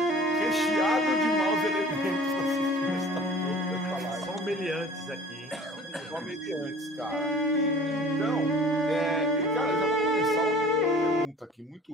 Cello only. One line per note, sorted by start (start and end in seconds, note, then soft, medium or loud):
0.00 0.11 F4 loud
0.09 1.96 D#4 loud
1.94 2.89 C#4 medium
2.87 4.75 F#3 medium
7.10 7.57 D4 medium
7.55 8.52 C#4 medium
8.50 9.46 D4 medium
9.45 10.85 A4 loud
10.83 11.25 F4 loud